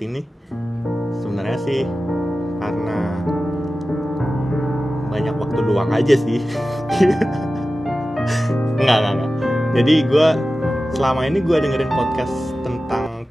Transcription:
0.51 A#2
0.85 F3 D4 A#4
1.46 F3 D4 A#4
1.77 F2
2.08 F3 D4 A#4
2.67 F3 D4 A#4
2.96 F2
3.26 D#3 D4 A4
3.88 D#3 D4 A4
4.20 C2
4.51 D#3 D4 A4
5.18 D#3 D4 A4
5.50 A#2 A#4
5.87 D3 D4 F4
6.54 D3 D4 F4 D5
6.89 F2 G5
7.24 D3 D4 F4
7.86 D3 D4 F4 F5
8.16 A#2 D#5
8.49 D#3 C4 G4
8.78 D5
9.11 D#3 C4 G4
9.42 A#2 C5
9.73 D#3 C4 G4
10.33 D#3 C4 G4
10.62 D#2 C5
10.92 G3 C4 G4
11.55 G3 C4 G4 D#5
11.91 D#2 A5
12.28 G3 C4 G4
12.90 G3 C4 G4 G5

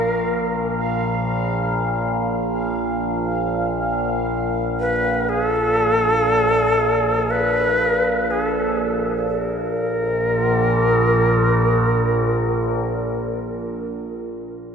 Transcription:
Already playing: A#1 A#2 A#4 F5
4.80 B4
5.29 G#4
5.44 A4
7.30 B4
8.30 G#4
8.42 A4
9.28 A#1 A#2 A#4

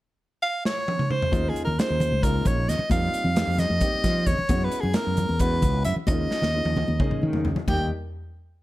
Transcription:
0.43 F5
0.65 C#5, snare
0.88 high tom
0.99 mid tom
1.10 C5, mid tom
1.22 floor tom
1.32 D#2 G#3 A#3 C#4 D#4 F4, kick, closed hi-hat, high conga
1.45 low conga
1.49 G#4
1.56 muted fretless electric bass stroke, closed hi-hat
1.65 D#2 A#4, low conga
1.78 G#3 A#3 C#4 D#4 F4 C5, snare, closed hi-hat, low conga
1.90 D#2
2.00 closed hi-hat, low conga
2.12 C#2, high conga
2.23 G#3 A#3 C#4 D#4 F4 A#4, kick, closed hi-hat
2.45 A#1 C#5, kick, closed hi-hat, low conga
2.57 low conga
2.68 D#2 D#5, snare, closed hi-hat
2.79 low conga
2.90 F2 G3 A#3 C4 D#4 F4 F5, kick, closed hi-hat, high conga
3.13 muted fretless electric bass stroke, closed hi-hat
3.24 F2, low conga
3.35 G3 A#3 C4 D#4 G4, snare, closed hi-hat, low conga
3.47 F2
3.58 D#5, snare, closed hi-hat, low conga
3.70 F2, high conga
3.80 G3 A#3 C4 D#4 G4, kick, closed hi-hat
3.94 muted fretless electric bass stroke
4.04 F3, kick, snare, closed hi-hat, low conga
4.16 low conga
4.26 F2 C#5, kick, closed hi-hat
4.38 low conga
4.49 F#2 G#3 B3 C#4 E4 F#4, kick, closed hi-hat, high conga
4.61 B4, low conga
4.72 muted fretless electric bass stroke, closed hi-hat
4.81 F#2 G#4, low conga
4.94 G#3 B3 C#4 E4 G#4 A#4, snare, closed hi-hat, low conga
5.06 F#2
5.17 closed hi-hat, low conga
5.29 E2, high conga
5.39 G#3 B3 C#4 E4 F#4 B4, kick, closed hi-hat
5.62 C#2, kick, closed hi-hat, low conga
5.74 low conga
5.84 F#2 E5, closed hi-hat
5.96 low conga
6.07 D#2 G#3 A#3 C#4 D#4 F4 D#5, kick, closed hi-hat, high conga
6.31 muted fretless electric bass stroke, snare, low conga
6.42 D#2, snare, low conga
6.54 G#3 A#3 C#4 D#4 F4, low conga
6.65 D#2, high tom
6.77 high tom, low conga
6.88 D#2, high conga
7.00 G#3 A#3 C#4 D#4 G#4, kick, mid tom
7.11 muted fretless electric bass stroke, mid tom, low conga
7.22 D#3 D#5, high conga
7.33 floor tom, high conga
7.45 D#2, floor tom, low conga
7.56 floor tom, low conga
7.68 D#2 D#3 G3 A#3 D#4 G4 G5, kick, floor tom, crash, high conga

